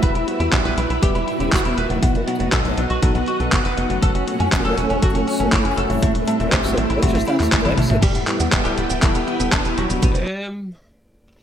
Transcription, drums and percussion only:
0.03 kick loud
0.03 closed hi-hat medium
0.15 closed hi-hat soft
0.28 closed hi-hat medium
0.40 closed hi-hat soft
0.53 kick loud
0.53 clap loud
0.53 closed hi-hat medium
0.65 closed hi-hat soft
0.78 closed hi-hat medium
0.90 closed hi-hat soft
1.03 kick loud
1.03 closed hi-hat medium
1.15 closed hi-hat soft
1.28 closed hi-hat soft
1.40 closed hi-hat soft
1.53 kick loud
1.53 clap loud
1.53 closed hi-hat medium
1.65 closed hi-hat soft
1.78 closed hi-hat medium
1.90 closed hi-hat soft
2.03 kick loud
2.03 closed hi-hat medium
2.15 closed hi-hat soft
2.28 closed hi-hat medium
2.40 closed hi-hat soft
2.53 kick loud
2.53 clap loud
2.53 closed hi-hat medium
2.65 closed hi-hat soft
2.77 closed hi-hat medium
2.90 closed hi-hat soft
3.03 kick loud
3.03 closed hi-hat medium
3.15 closed hi-hat soft
3.28 closed hi-hat soft
3.40 closed hi-hat soft
3.52 kick loud
3.52 clap loud
3.52 closed hi-hat medium
3.65 closed hi-hat soft
3.77 closed hi-hat medium
3.90 closed hi-hat soft
4.02 kick loud
4.02 closed hi-hat medium
4.15 closed hi-hat soft
4.28 closed hi-hat medium
4.40 closed hi-hat soft
4.52 kick loud
4.52 clap loud
4.52 closed hi-hat medium
4.65 closed hi-hat soft
4.78 closed hi-hat medium
4.90 closed hi-hat soft
5.02 kick loud
5.02 closed hi-hat medium
5.15 closed hi-hat soft
5.28 closed hi-hat soft
5.40 closed hi-hat soft
5.53 kick loud
5.53 clap loud
5.53 closed hi-hat medium
5.65 closed hi-hat soft
5.78 closed hi-hat medium
5.90 closed hi-hat soft
6.02 kick loud
6.02 closed hi-hat medium
6.15 closed hi-hat soft
6.28 closed hi-hat medium
6.40 closed hi-hat soft
6.52 kick loud
6.52 clap loud
6.52 closed hi-hat medium
6.65 closed hi-hat soft
6.77 closed hi-hat medium
6.90 closed hi-hat soft
7.02 kick loud
7.02 closed hi-hat loud
7.15 closed hi-hat soft
7.28 closed hi-hat soft
7.40 clap soft
7.40 closed hi-hat soft
7.52 kick loud
7.52 clap loud
7.52 closed hi-hat medium
7.65 closed hi-hat soft
7.65 high tom soft
7.78 closed hi-hat medium
7.78 mid tom medium
7.90 closed hi-hat soft
7.90 mid tom medium
8.03 kick loud
8.03 closed hi-hat loud
8.03 crash loud
8.03 cabasa soft
8.15 closed hi-hat soft
8.15 cabasa soft
8.28 clap medium
8.28 closed hi-hat medium
8.40 closed hi-hat soft
8.40 cabasa medium
8.53 kick loud
8.53 clap loud
8.53 closed hi-hat loud
8.53 cabasa medium
8.65 closed hi-hat soft
8.65 cabasa soft
8.78 closed hi-hat medium
8.90 closed hi-hat soft
8.90 cabasa medium
9.03 kick loud
9.03 clap medium
9.03 closed hi-hat loud
9.03 cabasa medium
9.15 closed hi-hat soft
9.15 cabasa soft
9.28 closed hi-hat soft
9.40 closed hi-hat soft
9.40 cabasa medium
9.53 kick loud
9.53 clap loud
9.53 closed hi-hat medium
9.53 cabasa soft
9.65 closed hi-hat soft
9.65 cabasa soft
9.78 closed hi-hat medium
9.90 closed hi-hat soft
9.90 cabasa medium
10.03 kick loud
10.03 closed hi-hat loud
10.03 cabasa soft
10.15 closed hi-hat soft
10.15 cabasa soft

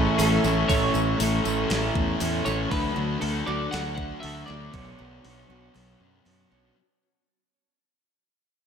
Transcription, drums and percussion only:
0.19 open hi-hat medium
0.19 tambourine loud
0.44 snare soft
0.44 tambourine medium
0.69 kick loud
0.69 open hi-hat medium
0.69 tambourine medium
0.95 tambourine medium
1.20 open hi-hat medium
1.20 tambourine loud
1.45 tambourine medium
1.70 snare loud
1.70 open hi-hat medium
1.70 tambourine soft
1.95 kick medium
2.20 open hi-hat medium
2.20 tambourine loud
2.46 snare soft
2.46 tambourine medium
2.71 kick loud
2.71 open hi-hat medium
3.22 open hi-hat medium
3.73 snare loud
3.73 open hi-hat medium
3.98 kick medium
4.23 open hi-hat medium
4.50 snare soft
4.74 kick loud
4.74 open hi-hat medium
5.25 open hi-hat medium
5.76 open hi-hat medium
6.26 open hi-hat medium

